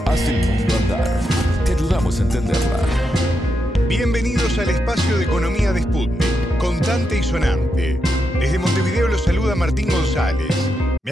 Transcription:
0.06 sub bass A#1, clean electric guitar A#2, felt piano A#4, kick, crash
0.37 sub bass A#1
0.68 sub bass A#1, clean electric guitar G#4, snare, ride
0.98 sub bass A#1, clean electric guitar D#4, felt piano C5
1.29 sub bass F2, clean electric guitar G#4, snare, ride
1.59 sub bass A#1, clean electric guitar G#3, felt piano A#4
1.90 sub bass A#1, clean electric guitar A#2, kick, ride
2.20 sub bass A#1
2.51 sub bass A#1, clean electric guitar G#4, felt piano A#4, snare, ride
2.82 sub bass A#1, clean electric guitar D#4
3.13 sub bass F2, clean electric guitar G#4, felt piano C5, snare, ride
3.44 sub bass A#1, clean electric guitar G#3, ride
3.75 sub bass A#1, clean electric guitar A#2, felt piano A#4, kick, ride
4.05 sub bass A#1
4.36 sub bass A#1, clean electric guitar G#4, snare, ride
4.67 sub bass A#1, clean electric guitar D#4, felt piano C5
4.97 sub bass F2, clean electric guitar G#4, snare, ride
5.27 sub bass A#1, clean electric guitar G#3, felt piano A#4
5.59 sub bass A#1, clean electric guitar A#2, kick, ride
5.89 sub bass A#1
6.20 sub bass A#1, clean electric guitar G#4, felt piano A#4, snare, ride
6.51 sub bass A#1, clean electric guitar D#4
6.81 sub bass F2, clean electric guitar G#4, felt piano C5, snare, ride
7.12 sub bass A#1, clean electric guitar G#3, ride
7.42 sub bass C2, clean electric guitar C3, felt piano A#4, kick, ride
7.73 sub bass C2
8.04 sub bass C2, clean electric guitar C5, snare, ride
8.34 sub bass C2, clean electric guitar G4, felt piano C5
8.65 sub bass G2, clean electric guitar C5, snare, ride
8.96 sub bass C2, clean electric guitar D#4, felt piano A#4
9.27 sub bass C2, clean electric guitar C3, kick, ride
9.57 sub bass C2
9.88 sub bass C2, felt piano A#4, clean electric guitar C5, snare, ride
10.18 sub bass C2, clean electric guitar G4
10.49 sub bass G2, felt piano C5, clean electric guitar C5, snare, ride
10.80 sub bass C2, clean electric guitar D#4, ride

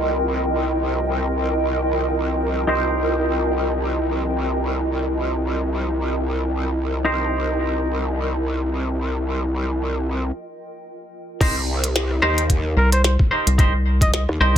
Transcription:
Already playing: wobble bass C2, clean electric guitar D#4 G4 A#4 C5, ambient pad F4 A#4 D#5 G5
2.67 wobble bass C2, clean electric guitar D#4 G4 A#4 C5
7.05 clean electric guitar D#4 G4 A#4 C5
11.41 wobble bass C2, clean electric guitar D#4 G4 A#4 C5, kick, closed hi-hat, crash
11.84 closed hi-hat
11.96 snare, closed hi-hat
12.11 cross-stick
12.22 wobble bass D#2, clean electric guitar D#4 G4 A#4 C5
12.38 closed hi-hat
12.50 kick, closed hi-hat
12.77 analog synth bass C2, trumpet A#4
12.92 trumpet C5, cross-stick, closed hi-hat
13.04 trumpet C5, snare, closed hi-hat
13.19 kick
13.31 clean electric guitar D#4 G4 A#4 C5
13.47 analog synth bass C2, closed hi-hat
13.58 clean electric guitar D#4 G4 A#4 C5, kick, closed hi-hat
14.01 trumpet D#5, kick, closed hi-hat
14.14 trumpet D#5, snare, closed hi-hat
14.29 wobble bass D#2, cross-stick
14.40 analog synth bass C2, clean electric guitar D#4 G4 A#4 C5

